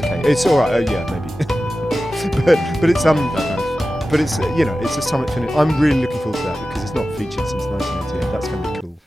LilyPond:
<<
  \new Staff \with { instrumentName = "Clean electric guitar" } { \time 7/8 \key e \minor \tempo 4 = 143 d''8 b'8 fis''8 b'8 d''8 r4 | b'4 a'8 g'4 g'4 | d''8 b'8 e''8 b'8 d''8 r4 | b'4 d''8 b'4 fis'8 a'8 |
b'4 a'8 b'4 a'8 g'8 | b'4 d''8 b'4 fis'8 a'8 | }
  \new Staff \with { instrumentName = "Clean electric guitar" } { \clef bass \time 7/8 \key e \minor << { r2 g'4. | r2 g'4. | <e d' g' b'>2 g'4. | r8 g'8 d'8 g'8 b'8 g'8 d'8 |
r8 g'8 d'8 g'2 | r8 d'8 b8 d'8 g'8 d'8 b8 | } \\ { <e, e>4. e4 b,4 | a,4. e4 e4 | e,4. e4 b,4 | e,4. e4. b,8 |
e,4. e8 g,8 a,8 b,8 | c4. e4. g,8 | } >> }
  \new Staff \with { instrumentName = "Fingered electric bass" } { \clef bass \time 7/8 \key e \minor e,,8 e,,4. e,,8 g,,4 | a,,2 e,4 a,,8 | e,,8 e,,4. e,,8 e,,4 | e,,2 e,,4 b,,8 |
e,4 e,,4 g,,8 g,,4 | c,2 c,4 g,8 | }
  \new DrumStaff \with { instrumentName = "Drums" } \drummode { \time 7/8 <hh bd>8 hh8 <hh sn>8 hh8 <hh bd sn>8 <hh bd>8 hh8 | <hh bd>8 hh8 <hh sn>8 hh8 <hh bd>8 <hh sn>8 <hh bd>8 | <hh bd>8 hh8 <hh sn>8 hh8 <hh bd>8 <hh bd>16 sn16 toml16 tomfh16 | <hh bd>8 hh8 <hh sn>8 hh8 <hh bd sn>8 <hh sn>8 <hh bd>8 |
<hh bd>8 <hh sn>8 <hh sn>8 hh8 <hh bd>8 <hh bd>8 hh8 | <hh bd>8 hh8 <hh sn>8 hh8 <hh bd>8 <hh sn>8 <hh bd>8 | }
>>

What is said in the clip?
Okay, it's all right. Uh, yeah, maybe. but but it's um God knows. but it's uh, you know it's a summit finish. I'm really looking forward to that because it's not featured since 1988. Yeah. That's going to be cool.